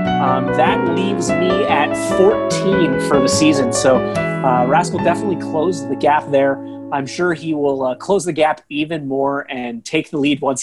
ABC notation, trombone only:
X:1
M:4/4
L:1/8
Q:1/4=146
K:A
V:1 name="Trombone"
F4 =F4 | E6- E z | F4 E2 D =C | C8- |
C8 |]